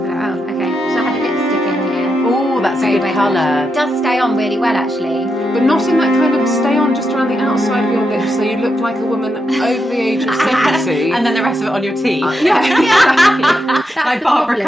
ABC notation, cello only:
X:1
M:4/4
L:1/8
Q:1/4=52
K:Ebmix
V:1 name="Cello"
z E =D C C3 z | z A, C B, A,3 z | z8 |]